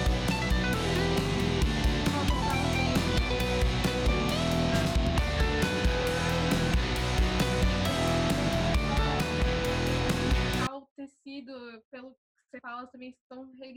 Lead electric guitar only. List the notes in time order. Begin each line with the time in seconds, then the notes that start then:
0.31 A5
0.42 E5
0.51 D5
0.64 B4
0.74 A4
0.85 G4
0.96 G4
2.30 B5
2.42 A5
2.53 G5
2.64 E5
2.75 G5
2.86 E5
2.96 D5
3.08 B4
3.18 D5
3.30 B4
3.40 B4
3.87 B4
4.08 D5
4.32 E5
5.19 D5
5.40 A4
5.63 B4
7.42 B4
7.63 D5
7.85 E5
8.74 D5
8.99 A4
9.20 B4